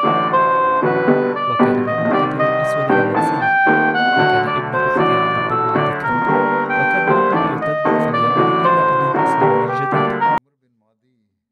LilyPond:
<<
  \new Staff \with { instrumentName = "Bandoneon" } { \time 4/4 \key g \minor \tempo 4 = 116 d''8 c''4 b'4 d''8 b'8 ees''8 | d''8 ees''4 g''8 a''8 g''4 fis''8~ | fis''8 d''8 c''8 d''4 a'8 d''8 bes'8~ | bes'8. g''8. c''8 d''8 ees''4 d''8~ |
d''8 c''4 bes'4 g'8 d''8 bes'8 | }
  \new Staff \with { instrumentName = "Upright piano" } { \clef bass \time 4/4 \key g \minor <a,, a, d fis a fis'>4. <a,, a, d fis a fis'>8 <b,, b, d g b g'>8 r8 <b,, b, d g b g'>8 r32 a,,32 bes,,32 b,,32 | <c, c ees g c' g'>4. <g,, g, ees g c' g'>8 <a,, a, ees a c' a'>8 r8 <ees,, ees, ees a c' a'>8 r32 b,,32 c,32 cis,32 | <d, d fis a fis'>4. <a,, a, d fis a fis'>4. <d, d fis a fis'>8 r32 e,32 f,32 fis,32 | <g,, g, d g bes g'>4. <d, d g bes g'>8 <a,, a, ees a c' a'>8 r8 <ees,, ees, ees a c' a'>8 r32 fis,,32 g,,32 aes,,32 |
<a,, a, d fis a fis'>4. <a,, a, d fis a fis'>8 <g,, g, d g bes g'>8 r8 <d, d g bes g'>8 r32 a,,32 bes,,32 r32 | }
  \new Staff \with { instrumentName = "Double bass" } { \clef bass \time 4/4 \key g \minor a,,4. a,,8 b,,8 r8 b,,8 bes,,8 | c,4. g,,8 a,,8 r8 ees,8 c,8 | d,4. a,,4. d,8 f,,8 | g,,4. d,8 a,,8 r8 ees,8 g,,8 |
a,,4. a,,8 g,,8 r8 d,8 bes,,8 | }
>>